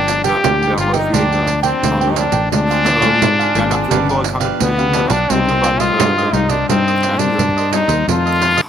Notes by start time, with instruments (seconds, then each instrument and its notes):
Already playing: fingered electric bass G1, nylon-string guitar G2 F3 A#3 D4, french horn D4
0.08 pandeiro
0.24 french horn G4, cavaquinho A#4 D5 G5, pandeiro
0.44 fingered electric bass D2, nylon-string guitar D3 F3 A#3 D4, cavaquinho F4 A#4 D5 G5, pandeiro
0.62 cavaquinho A#4 D5 G5, pandeiro
0.78 fingered electric bass G1, french horn F4, pandeiro
0.93 french horn D#4, cavaquinho A#4 D5 G5, pandeiro
1.13 fingered electric bass D2, nylon-string guitar G2 F3 A#3 D4, french horn D4, cavaquinho F4 A#4 D5 G5, pandeiro
1.31 cavaquinho A#4 D5 G5, pandeiro
1.47 muted cavaquinho stroke, pandeiro
1.63 nylon-string guitar F3 A#3 D4, french horn C4, cavaquinho A#4 D5 G5, pandeiro
1.83 fingered electric bass D2, nylon-string guitar D3, pandeiro
2.01 nylon-string guitar F3 A#3 D4, cavaquinho A#4 D5 G5, pandeiro
2.10 french horn D#4
2.16 nylon-string guitar F3 A#3 D4, french horn D4, cavaquinho F4 A#4 D5 G5, pandeiro
2.32 fingered electric bass A1, cavaquinho A#4 D5 G5, pandeiro
2.52 fingered electric bass D2, nylon-string guitar D3 G#3 C4 F4, cavaquinho D4 G#4 C5 F5, french horn D4, pandeiro
2.70 cavaquinho G#4 C5 F5, pandeiro
2.85 muted cavaquinho stroke, pandeiro
3.01 nylon-string guitar G#3 C4 F4, cavaquinho G#4 C5 F5, pandeiro
3.21 fingered electric bass G#2, nylon-string guitar D3, cavaquinho D4 G#4 C5 F5, pandeiro
3.39 cavaquinho G#4 C5 F5, pandeiro
3.55 fingered electric bass G#1, nylon-string guitar G#3 C4 F4, pandeiro
3.71 cavaquinho G#4 C5 F5, pandeiro
3.91 fingered electric bass G1, nylon-string guitar G2 F3 B3 D4, cavaquinho D4 G4 B4 F5, pandeiro
4.09 cavaquinho G4 B4 F5, pandeiro
4.24 muted cavaquinho stroke, pandeiro
4.40 nylon-string guitar F3 B3 D4, cavaquinho G4 B4 F5, pandeiro
4.60 fingered electric bass D2, nylon-string guitar D3, french horn B3, pandeiro
4.78 cavaquinho G4 B4 F5, pandeiro
4.93 nylon-string guitar F3 B3 D4, cavaquinho D4 G4 B4 F5, pandeiro
5.10 fingered electric bass B1, french horn D4, cavaquinho G4 B4 F5, pandeiro
5.30 fingered electric bass C2, nylon-string guitar C3 G3 A#3 D#4, french horn C4, cavaquinho D#4 A#4 C5 D#5, pandeiro
5.49 cavaquinho A#4 C5 D#5, pandeiro
5.64 muted cavaquinho stroke, pandeiro
5.80 nylon-string guitar G3 A#3 D#4, french horn F4, cavaquinho A#4 C5 D#5, pandeiro
6.00 fingered electric bass G2, nylon-string guitar G2, cavaquinho D#4 A#4 C5 D#5, pandeiro
6.18 cavaquinho A#4 C5 D#5, pandeiro
6.33 fingered electric bass C2, nylon-string guitar G3 A#3 D#4, french horn D#4, pandeiro
6.49 french horn D4, cavaquinho A#4 C5 D#5, pandeiro
6.69 fingered electric bass G2, nylon-string guitar C3 G3 A#3 D#4, french horn C4, cavaquinho D#4 A#4 C5 D#5, pandeiro
6.88 cavaquinho A#4 C5 D#5, pandeiro
7.02 muted cavaquinho stroke, pandeiro
7.19 nylon-string guitar G3 A#3, french horn D4, cavaquinho A#4 C5, pandeiro
7.39 fingered electric bass G2, nylon-string guitar G2, pandeiro
7.57 cavaquinho A#4 C5 D#5, pandeiro
7.72 nylon-string guitar G3 A#3 D#4, cavaquinho D#4 A#4 C5 D#5, french horn D#4, pandeiro
7.88 fingered electric bass D#2, cavaquinho A#4 C5 D#5, pandeiro
8.07 fingered electric bass F2, nylon-string guitar F2 D#3 A3 C4, cavaquinho F4 A4 C5 D#5, french horn F4, pandeiro
8.26 cavaquinho A4 C5 D#5, pandeiro
8.41 muted cavaquinho stroke, pandeiro
8.57 nylon-string guitar D#3, cavaquinho A4 C5 D#5, pandeiro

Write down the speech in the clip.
Ja, Werwolfjäger, Fabian. ähm, ja, nach Dragon Ball kam dann in der Jugend dann auch irgendwann, äh, ähm, heißen sie? Oh,